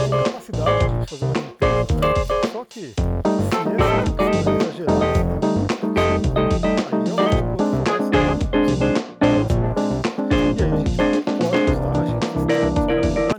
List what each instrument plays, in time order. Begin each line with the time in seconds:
0.00 analog synth bass C2
0.12 clean electric guitar G#4 C5 D5
0.26 snare, clap, closed hi-hat
0.53 analog synth bass A#1, open hi-hat
0.66 analog synth bass A1, clean electric guitar G#4 C5 D5
0.80 analog synth bass A#1, kick, closed hi-hat
1.08 open hi-hat
1.22 analog synth bass C2
1.35 snare, clap, closed hi-hat
1.62 analog synth bass A#1, clean electric guitar G#4 C5 D5, kick, open hi-hat
1.89 analog synth bass D#2, kick, closed hi-hat
2.03 clean electric guitar G#4 C5 D5
2.15 kick, open hi-hat
2.30 clean electric guitar G#4 C5 D5
2.43 snare, clap, closed hi-hat
2.71 open hi-hat
2.97 analog synth bass F1, reed electric piano F3, kick, closed hi-hat
3.25 reed electric piano G3 A3 D#4, open hi-hat
3.38 analog synth bass G1, reed electric piano A3 D#4
3.52 horn section D#3 A3 C4 A4, snare, clap, closed hi-hat
3.65 reed electric piano G3 A3 D#4
3.79 analog synth bass A1, horn section D#3 A3 C4 A4, reed electric piano F3, clean electric guitar G4 A4 D#5, kick, open hi-hat
3.93 reed electric piano G3 A3 D#4
4.06 kick, closed hi-hat
4.19 reed electric piano G3 A3 D#4, clean electric guitar G4 A4 D#5
4.33 analog synth bass G1, reed electric piano F3, open hi-hat
4.47 reed electric piano G3 A3 D#4, clean electric guitar G4 A4 D#5
4.61 snare, clap, closed hi-hat
4.87 analog synth bass F1, reed electric piano G3 A3 D#4, open hi-hat
5.01 analog synth bass E1, clean electric guitar G4 A4 D#5
5.15 analog synth bass F1, reed electric piano F3, kick, closed hi-hat
5.42 reed electric piano G3 A3 D#4, open hi-hat
5.55 analog synth bass G1, reed electric piano A3 D#4
5.70 snare, clap, closed hi-hat
5.82 reed electric piano G3 A3 D#4
5.96 analog synth bass F1, reed electric piano F3, clean electric guitar G4 A4 D#5, open hi-hat
6.10 reed electric piano G3 A3 D#4
6.24 analog synth bass C2, kick, closed hi-hat
6.36 reed electric piano G3 A3 D#4, clean electric guitar G4 A4 D#5
6.51 reed electric piano F3, kick, open hi-hat
6.63 reed electric piano G3 A3 D#4, clean electric guitar G4 A4 D#5
6.78 snare, clap, closed hi-hat
6.92 reed electric piano G3 A3 D#4
7.06 reed electric piano F3, open hi-hat
7.18 reed electric piano G3 A3 D#4, clean electric guitar G4 A4 D#5
7.32 analog synth bass A#1, reed electric piano A#2 F3, kick, closed hi-hat
7.59 reed electric piano G#3 C4 D4, open hi-hat
7.73 analog synth bass C2, reed electric piano C4 D4
7.87 horn section F3 G#3 D4 G#4, snare, clap, closed hi-hat
8.00 reed electric piano G#3 C4 D4
8.13 analog synth bass D2, reed electric piano A#2 F3, horn section F3 G#3 D4 G#4, clean electric guitar D4 G#4 C5, kick, open hi-hat
8.28 reed electric piano G#3 C4 D4
8.41 kick, closed hi-hat
8.53 reed electric piano G#3 C4 D4, clean electric guitar D4 G#4 C5
8.68 analog synth bass C2, reed electric piano A#2 F3, open hi-hat
8.81 reed electric piano G#3 C4 D4, clean electric guitar D4 G#4 C5
8.96 snare, clap, closed hi-hat
9.21 analog synth bass A#1, reed electric piano G#3 C4 D4, clean electric guitar D4 G#4 C5, open hi-hat
9.36 analog synth bass A1
9.50 analog synth bass A#1, reed electric piano A#2 F3, kick, closed hi-hat
9.76 reed electric piano G#3 C4 D4, open hi-hat
9.90 analog synth bass C2, reed electric piano C4 D4
10.05 snare, clap, closed hi-hat
10.18 reed electric piano G#3 C4 D4
10.30 analog synth bass A#1, reed electric piano A#2 F3, clean electric guitar D4 G#4 C5, kick, open hi-hat
10.45 reed electric piano G#3 C4 D4
10.58 analog synth bass D#2, kick, closed hi-hat
10.71 reed electric piano G#3 C4 D4
10.86 reed electric piano A#2 F3, kick, open hi-hat
10.98 reed electric piano G#3 C4 D4, clean electric guitar D4 G#4 C5
11.13 snare, closed hi-hat
11.27 reed electric piano G#3 C4 D4, snare
11.40 reed electric piano A#2 F3, snare, open hi-hat
11.53 reed electric piano G#3 C4 D4, clean electric guitar D4 G#4 C5, snare
11.67 analog synth bass C2, reed electric piano C3, tonewheel organ E3 A#3 D4, kick, closed hi-hat
11.81 reed electric piano A#3 D4
11.94 reed electric piano E3 A#3 D4, closed hi-hat
12.09 analog synth bass A#1
12.22 snare, clap, closed hi-hat
12.35 analog synth bass C2, reed electric piano E3 A#3 D4
12.49 reed electric piano C3, clean electric guitar E4 A#4 D5, open hi-hat
12.62 analog synth bass C2, reed electric piano E3 A#3 D4
12.76 reed electric piano A#3 D4, kick, closed hi-hat
12.88 analog synth bass E2, reed electric piano C3, clean electric guitar E4 A#4 D5
13.03 analog synth bass E2, reed electric piano A#3 D4, kick, open hi-hat
13.16 clean electric guitar E4 A#4 D5